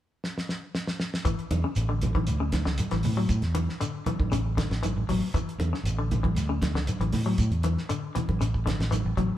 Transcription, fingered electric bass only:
1.26 1.38 A1 medium
1.39 muted fingered electric bass stroke soft
1.51 1.63 E2 medium
1.76 2.24 A1 loud
2.27 2.64 D2 medium
2.66 2.78 C#2 medium
2.92 3.03 A1 medium
3.04 3.28 A2 medium
3.29 3.41 A2 medium
3.42 3.66 E2 medium
4.19 4.67 A1 medium
4.70 4.94 A1 medium
4.96 5.07 A1 medium
5.08 5.20 A1 medium
5.34 5.45 A1 medium
5.46 muted fingered electric bass stroke soft
5.58 5.71 E2 medium
5.83 6.32 A1 loud
6.35 6.72 D2 medium
6.74 6.86 C#2 medium
6.99 7.11 A1 loud
7.12 7.36 A2 medium
7.38 7.50 A2 medium
7.51 7.75 E2 medium
8.29 8.76 A1 medium
8.79 9.03 A1 medium
9.05 9.16 A1 medium
9.17 9.30 A1 medium

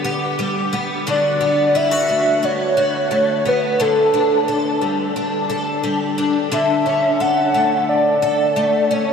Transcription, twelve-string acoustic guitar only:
0.00 1.06 D3 medium
0.00 0.38 G3 medium
0.00 0.72 B3 medium
0.05 1.06 G4 medium
0.39 1.13 G3 medium
0.73 1.40 B3 medium
1.07 3.79 D3 medium
1.07 1.75 F#4 medium
1.41 2.42 B3 medium
1.75 1.91 E4 medium
1.91 2.76 F#4 medium
2.09 3.10 A3 medium
2.43 3.44 B3 medium
2.77 3.79 F#4 medium
3.11 4.81 A3 medium
3.45 3.86 B3 medium
3.80 6.51 D3 medium
3.80 4.48 A4 medium
4.14 5.16 D4 medium
4.48 5.49 A4 medium
4.81 5.82 G3 medium
5.16 6.18 D4 medium
5.50 6.52 A4 medium
5.83 6.58 G3 medium
6.18 6.85 D4 medium
6.52 9.13 D3 medium
6.52 7.19 A4 medium
6.86 7.88 C#4 medium
7.20 8.21 A4 medium
7.54 8.55 A3 medium
8.22 9.13 A4 medium
8.56 9.13 A3 medium
8.91 9.13 C#4 medium

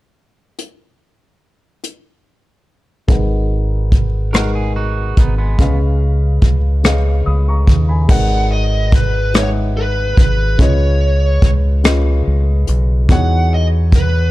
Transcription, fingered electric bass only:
3.09 5.13 G#1 medium
5.18 5.55 G#1 medium
5.60 6.39 C#2 medium
6.43 7.22 C#2 medium
7.27 7.64 C#2 medium
7.68 8.05 D#2 medium
8.10 10.14 G#1 medium
10.18 10.55 G#1 medium
10.59 11.39 C#2 medium
11.43 12.22 C#2 medium
12.27 12.64 C#2 medium
12.69 13.06 B1 medium
13.10 14.30 E2 medium

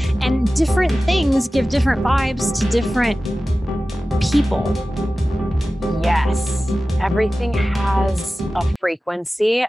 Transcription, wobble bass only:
0.00 0.78 C2 medium
0.80 1.21 C2 loud
1.54 2.53 D#1 medium
2.51 2.84 C2 loud
2.82 3.24 F1 loud
3.25 4.24 F1 medium
4.23 4.55 C2 loud
4.54 4.98 F1 loud
4.97 5.16 C2 loud
5.18 5.96 F1 loud
5.94 6.35 C2 loud
6.37 7.64 C2 medium
7.65 8.07 C2 loud
8.39 8.76 D#1 medium

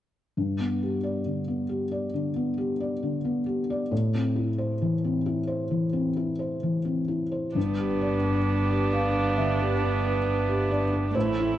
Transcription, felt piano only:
0.37 2.11 G2 soft
0.60 0.96 B3 soft
0.83 1.19 G4 soft
1.03 1.40 D5 soft
1.25 1.62 D3 soft
1.48 1.84 B3 soft
1.69 2.05 G4 soft
1.91 2.28 D5 soft
2.14 2.50 D3 soft
2.36 2.72 B3 soft
2.58 2.94 G4 soft
2.80 3.16 D5 soft
3.03 3.38 D3 soft
3.25 3.60 B3 soft
3.46 3.82 G4 soft
3.70 3.92 D5 soft
3.91 5.67 A2 soft
4.14 4.50 C4 soft
4.36 4.72 E4 soft
4.58 4.94 C5 soft
4.82 5.17 E3 soft
5.04 5.40 C4 soft
5.26 5.62 E4 soft
5.47 5.84 C5 soft
5.71 6.08 E3 soft
5.93 6.30 C4 soft
6.17 6.54 E4 soft
6.39 6.77 C5 soft
6.63 7.00 E3 soft
6.85 7.23 C4 soft
7.08 7.46 E4 soft
7.32 7.55 C5 soft
7.55 9.31 G2 soft
7.79 8.15 G4 soft
8.02 8.38 D4 soft
8.02 8.87 D5 soft
8.24 8.95 B4 soft
8.69 9.05 G4 soft
8.92 9.27 D4 soft
8.92 9.33 F5 soft
9.14 9.50 B4 soft
9.37 9.72 D3 soft
9.37 10.67 E5 soft
9.59 9.95 G4 soft
9.82 10.17 D4 soft
10.05 10.76 B4 soft
10.48 10.84 G4 soft
10.71 11.07 D4 soft
10.71 11.12 D5 medium
10.94 11.15 B4 soft
11.15 11.58 A2 soft
11.15 11.58 C5 medium
11.39 11.58 E4 soft

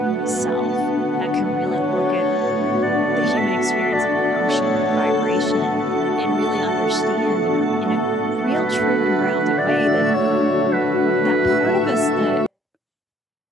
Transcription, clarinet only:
1.69 2.85 C#5 medium
2.83 3.39 D5 medium
3.37 3.95 E5 medium
3.93 4.51 D5 medium
4.50 5.60 C#5 medium
8.44 9.60 B4 loud
9.58 10.16 D5 loud
10.15 10.74 C#5 medium
10.73 11.85 B4 medium
11.86 12.46 A4 medium

